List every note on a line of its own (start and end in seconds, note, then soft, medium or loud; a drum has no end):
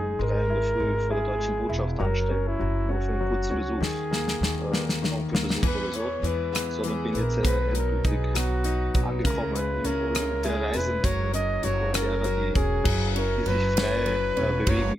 0.00 0.18 F#1 medium
0.00 0.19 G#3 soft
0.00 0.21 D#4 soft
0.00 0.20 G#4 medium
0.19 0.76 G#1 medium
0.19 0.79 G#3 medium
0.19 1.13 A#4 medium
0.50 1.09 E4 soft
0.80 1.66 G#1 medium
0.80 1.38 G#3 soft
1.11 1.68 E4 soft
1.11 1.74 G#4 medium
1.39 1.98 G#3 soft
1.69 1.98 E1 medium
1.69 1.98 E4 soft
2.00 2.56 F#1 medium
2.00 2.58 F#3 medium
2.00 2.49 A#4 medium
2.31 2.87 C#4 soft
2.48 2.93 E4 medium
2.59 3.46 F#1 medium
2.59 3.19 F#3 soft
2.89 3.49 C#4 soft
2.89 3.84 F#4 medium
3.21 3.78 F#3 soft
3.50 3.78 C#2 medium
3.50 3.79 C#4 soft
3.80 4.37 D#2 medium
3.80 4.41 D#3 medium
3.80 5.03 G#4 medium
3.80 snare soft
4.11 4.70 A#3 soft
4.11 snare medium
4.28 snare soft
4.41 5.28 D#2 medium
4.41 5.01 D#3 soft
4.41 snare medium
4.72 5.31 A#3 soft
4.72 snare medium
4.89 snare medium
5.02 5.61 D#3 soft
5.02 snare medium
5.32 5.61 D#2 medium
5.32 5.62 A#3 soft
5.32 snare medium
5.50 snare medium
5.62 6.20 E2 medium
5.62 5.92 E3 medium
5.62 6.22 E3 soft
5.62 5.93 G#3 medium
5.62 5.92 B3 medium
5.62 5.92 E4 medium
5.62 5.90 G#4 medium
5.62 kick medium
5.62 crash medium
5.67 5.97 B4 medium
5.91 6.52 B3 soft
5.91 6.22 B3 soft
5.91 6.22 E4 soft
5.91 6.22 G#4 soft
5.91 closed hi-hat soft
5.96 6.29 C#5 medium
6.22 7.10 E2 medium
6.22 6.83 E3 soft
6.22 6.52 G#3 soft
6.22 6.52 B3 soft
6.22 6.52 E4 medium
6.22 6.51 G#4 medium
6.22 closed hi-hat soft
6.28 6.90 B4 medium
6.52 6.84 E3 soft
6.52 6.82 G#3 soft
6.52 6.82 B3 soft
6.52 7.11 B3 soft
6.52 6.83 E4 medium
6.52 6.83 G#4 medium
6.52 cross-stick loud
6.52 closed hi-hat medium
6.83 7.43 E3 soft
6.83 7.14 G#3 soft
6.83 7.13 B3 medium
6.83 7.12 E4 medium
6.83 7.11 G#4 soft
6.83 closed hi-hat soft
6.88 7.20 G#4 medium
7.12 7.43 A#1 medium
7.12 7.43 B3 soft
7.12 7.44 E4 soft
7.12 7.44 G#4 soft
7.12 closed hi-hat soft
7.19 7.47 A#4 medium
7.43 8.01 B1 medium
7.43 9.20 B2 medium
7.43 7.74 B2 medium
7.43 7.74 D#3 medium
7.43 7.75 F#3 medium
7.43 7.74 B3 medium
7.43 7.73 D#4 medium
7.43 7.75 B4 medium
7.43 kick medium
7.43 closed hi-hat medium
7.48 7.74 B4 medium
7.73 8.33 F#3 soft
7.73 8.02 F#3 soft
7.73 8.03 B3 soft
7.73 8.03 D#4 soft
7.73 closed hi-hat medium
7.77 8.09 A#4 medium
8.04 8.91 B1 medium
8.04 8.34 F#3 soft
8.04 8.34 B3 medium
8.04 8.63 D#4 soft
8.04 8.34 D#4 medium
8.04 8.33 B4 soft
8.04 kick medium
8.04 closed hi-hat soft
8.08 8.39 G#4 medium
8.34 8.65 B2 soft
8.34 8.65 D#3 soft
8.34 8.93 F#3 soft
8.34 8.63 F#3 medium
8.34 8.65 B3 medium
8.34 8.65 D#4 medium
8.34 9.04 F#4 medium
8.34 8.65 B4 medium
8.34 cross-stick medium
8.34 closed hi-hat medium
8.64 8.95 F#3 soft
8.64 8.95 B3 soft
8.64 9.23 D#4 medium
8.64 8.95 D#4 medium
8.64 8.94 B4 medium
8.64 closed hi-hat soft
8.94 9.23 B1 medium
8.94 9.24 F#3 soft
8.94 9.25 F#3 soft
8.94 9.25 B3 soft
8.94 9.26 D#4 soft
8.94 9.25 B4 soft
8.94 kick medium
8.94 closed hi-hat soft
9.24 9.81 C#2 medium
9.24 11.00 C#3 medium
9.24 9.55 C#3 medium
9.24 9.55 G#3 medium
9.24 9.55 C#4 medium
9.24 9.54 E4 medium
9.24 9.53 G#4 medium
9.24 9.57 A#4 medium
9.24 kick medium
9.24 closed hi-hat medium
9.55 10.13 G#3 soft
9.55 9.85 C#4 soft
9.55 9.85 E4 soft
9.55 9.85 G#4 soft
9.55 9.88 B4 medium
9.55 closed hi-hat medium
9.84 10.70 C#2 medium
9.84 10.15 G#3 medium
9.84 11.00 C#4 soft
9.84 10.14 C#4 medium
9.84 10.14 E4 medium
9.84 10.14 G#4 medium
9.84 10.48 A#4 medium
9.84 closed hi-hat soft
10.14 10.45 C#3 medium
10.14 10.73 G#3 medium
10.14 10.43 G#3 medium
10.14 10.44 C#4 medium
10.14 10.45 E4 medium
10.14 10.45 G#4 medium
10.14 cross-stick loud
10.14 closed hi-hat medium
10.43 10.74 G#3 medium
10.43 10.75 C#4 medium
10.43 11.02 E4 medium
10.43 10.75 E4 medium
10.43 10.77 G#4 medium
10.43 10.74 G#4 medium
10.43 closed hi-hat soft
10.73 11.02 E1 medium
10.73 11.03 G#3 soft
10.73 11.04 C#4 soft
10.73 11.05 E4 soft
10.73 11.04 G#4 soft
10.73 11.06 B4 medium
10.73 closed hi-hat soft
11.03 11.61 F#1 medium
11.03 11.62 F#3 medium
11.03 11.34 F#3 medium
11.03 11.35 C#4 medium
11.03 11.34 F#4 medium
11.03 11.33 A#4 medium
11.03 11.34 C#5 loud
11.03 kick medium
11.03 closed hi-hat medium
11.34 11.92 C#4 soft
11.34 11.63 C#4 soft
11.34 11.64 F#4 soft
11.34 11.64 A#4 soft
11.34 11.66 D#5 medium
11.34 closed hi-hat medium
11.63 12.51 F#1 medium
11.63 12.23 F#3 medium
11.63 11.95 F#3 medium
11.63 11.94 C#4 medium
11.63 11.94 F#4 medium
11.63 11.93 A#4 medium
11.63 11.96 C#5 medium
11.63 closed hi-hat soft
11.93 12.24 F#3 medium
11.93 12.53 C#4 medium
11.93 12.25 C#4 medium
11.93 12.25 F#4 medium
11.93 12.25 A#4 medium
11.93 12.55 A#4 medium
11.93 cross-stick loud
11.93 closed hi-hat medium
12.24 12.83 F#3 medium
12.24 12.56 F#3 medium
12.24 12.56 C#4 medium
12.24 12.55 F#4 medium
12.24 12.54 A#4 medium
12.24 closed hi-hat soft
12.54 12.84 E1 medium
12.54 12.84 C#4 soft
12.54 12.86 C#4 soft
12.54 12.86 F#4 medium
12.54 13.12 G#4 medium
12.54 12.86 A#4 medium
12.54 kick medium
12.54 closed hi-hat soft
12.84 13.43 F#1 medium
12.84 13.44 F#3 medium
12.84 13.16 F#3 medium
12.84 13.17 C#4 medium
12.84 13.17 E4 medium
12.84 13.17 B4 medium
12.84 kick loud
12.84 crash medium
13.16 13.75 C#4 medium
13.16 13.47 C#4 soft
13.16 13.47 E4 soft
13.16 13.49 A#4 medium
13.16 ride soft
13.46 14.33 F#1 medium
13.46 14.05 F#3 medium
13.46 13.77 F#3 medium
13.46 13.77 C#4 medium
13.46 13.77 E4 medium
13.46 14.71 B4 loud
13.46 13.76 B4 medium
13.46 ride soft
13.77 14.06 F#3 medium
13.77 14.35 C#4 medium
13.77 14.06 C#4 medium
13.77 14.07 E4 medium
13.77 14.07 B4 medium
13.77 snare loud
13.77 ride medium
14.06 14.65 F#3 medium
14.06 14.37 F#3 medium
14.06 14.37 C#4 medium
14.06 14.36 E4 medium
14.06 14.35 B4 medium
14.06 ride soft
14.36 14.65 E1 medium
14.36 14.95 C#4 medium
14.36 14.66 C#4 soft
14.36 14.66 E4 medium
14.36 14.67 B4 medium
14.36 ride soft
14.66 14.96 F#1 loud
14.66 14.96 F#3 medium
14.66 14.96 C#4 medium
14.66 14.96 E4 medium
14.66 14.96 B4 medium
14.66 14.96 C#5 loud
14.66 kick loud
14.66 ride medium